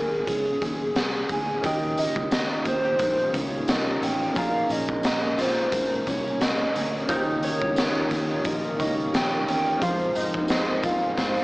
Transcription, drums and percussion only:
0.27 kick medium
0.27 closed hi-hat medium
0.62 kick medium
0.62 closed hi-hat medium
0.96 snare loud
0.96 closed hi-hat medium
1.29 kick medium
1.29 closed hi-hat medium
1.63 kick loud
1.63 closed hi-hat loud
1.63 tambourine medium
1.97 closed hi-hat medium
1.97 tambourine soft
2.16 kick medium
2.16 tambourine soft
2.31 snare loud
2.31 closed hi-hat medium
2.31 tambourine medium
2.65 kick loud
2.65 closed hi-hat medium
2.65 tambourine soft
2.99 kick loud
2.99 closed hi-hat loud
2.99 tambourine medium
3.19 tambourine soft
3.34 kick medium
3.34 closed hi-hat medium
3.34 tambourine soft
3.68 snare loud
3.68 closed hi-hat medium
3.68 tambourine medium
4.02 closed hi-hat medium
4.02 tambourine medium
4.35 kick loud
4.35 closed hi-hat medium
4.35 tambourine medium
4.69 closed hi-hat medium
4.69 tambourine soft
4.89 kick medium
5.03 snare loud
5.03 closed hi-hat medium
5.03 tambourine medium
5.38 snare soft
5.38 closed hi-hat medium
5.38 tambourine soft
5.58 tambourine soft
5.72 kick loud
5.72 closed hi-hat loud
5.72 tambourine soft
6.07 kick medium
6.07 closed hi-hat medium
6.07 tambourine soft
6.28 tambourine soft
6.41 snare loud
6.41 closed hi-hat medium
6.41 tambourine medium
6.75 closed hi-hat medium
6.75 tambourine medium
7.09 kick loud
7.09 closed hi-hat medium
7.09 tambourine medium
7.43 closed hi-hat medium
7.43 tambourine soft
7.62 kick medium
7.76 snare loud
7.76 closed hi-hat medium
7.76 tambourine medium
8.10 kick medium
8.10 snare soft
8.10 closed hi-hat medium
8.10 tambourine soft
8.45 kick loud
8.45 closed hi-hat loud
8.45 tambourine medium
8.64 tambourine soft
8.80 kick medium
8.80 closed hi-hat medium
8.80 tambourine soft
9.00 tambourine soft
9.14 snare loud
9.14 closed hi-hat medium
9.14 tambourine medium
9.48 closed hi-hat medium
9.48 tambourine medium
9.82 kick loud
9.82 closed hi-hat loud
9.82 tambourine soft
10.15 closed hi-hat medium
10.15 tambourine soft
10.34 kick medium
10.34 tambourine soft
10.48 snare loud
10.48 closed hi-hat medium
10.48 tambourine medium
10.83 kick loud
10.83 closed hi-hat medium
10.83 tambourine soft
11.17 kick loud
11.17 snare medium
11.17 tambourine medium
11.36 tambourine soft

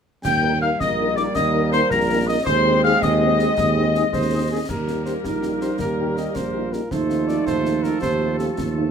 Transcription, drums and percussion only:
0.25 concert bass drum medium
0.25 snare medium
0.25 crash medium
0.81 concert bass drum medium
0.81 snare medium
1.17 snare soft
1.36 concert bass drum medium
1.36 snare medium
1.73 snare medium
1.91 concert bass drum medium
1.91 snare medium
2.46 concert bass drum medium
2.46 snare medium
3.02 concert bass drum medium
3.02 snare medium
3.39 snare medium
3.58 concert bass drum medium
3.58 snare medium
3.95 snare medium
4.13 concert bass drum medium
4.13 snare medium
4.69 concert bass drum medium
4.69 snare medium
4.69 crash soft
4.88 snare soft
5.06 snare soft
5.25 concert bass drum medium
5.25 snare medium
5.43 snare soft
5.61 snare soft
5.79 concert bass drum medium
5.79 snare medium
6.17 snare soft
6.36 concert bass drum medium
6.36 snare medium
6.73 snare soft
6.91 concert bass drum medium
6.91 snare medium
7.10 snare medium
7.29 snare soft
7.47 concert bass drum medium
7.47 snare medium
7.66 snare soft
7.84 snare soft
8.02 concert bass drum medium
8.02 snare medium
8.39 snare medium
8.58 concert bass drum medium
8.58 snare medium

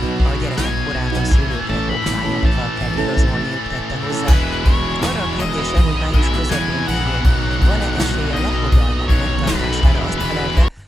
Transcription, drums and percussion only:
0.20 kick medium
0.57 snare loud
0.57 open hi-hat medium
1.14 snare soft
1.31 kick loud
1.31 open hi-hat medium
2.06 snare loud
2.06 open hi-hat medium
2.43 kick medium
2.80 open hi-hat medium
3.17 kick medium
4.28 kick loud
4.28 crash loud
4.28 crash medium
4.65 kick medium
4.65 crash medium
5.02 snare loud
5.02 crash medium
5.40 crash medium
5.77 kick loud
5.77 crash medium
6.13 kick medium
6.13 crash medium
6.33 snare soft
6.51 snare loud
6.51 crash medium
6.88 crash medium
7.25 kick loud
7.25 crash medium
7.62 kick loud
7.62 crash medium
7.81 snare soft
7.99 snare loud
7.99 crash medium
8.36 crash medium
8.72 kick loud
8.72 crash medium
9.09 kick medium
9.09 crash medium
9.47 snare loud
9.47 crash loud
9.83 kick loud
9.83 crash medium
10.20 crash medium
10.57 kick medium
10.57 crash medium

